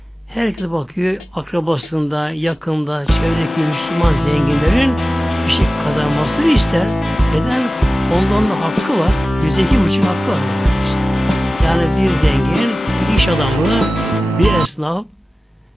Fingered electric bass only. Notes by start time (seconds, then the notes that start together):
3.08 A1
4.03 A1
4.67 E2
5.61 A1
6.56 A1
7.19 A1
7.82 C2
8.14 C2
9.08 C2
9.71 G2
10.65 C2
11.60 C2
12.23 C2
12.87 B1
13.17 A1
14.12 A2
14.43 A2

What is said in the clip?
Herkes bakıyor akrabasında, yakında, çevredeki Müslüman zenginlerin kişi kazanmasını ister. Neden? Ondan da hakkı var. Yüzde iki buçuk hakkı var ona böylece. Yani bir zengin, bir iş adamı, bir esnaf,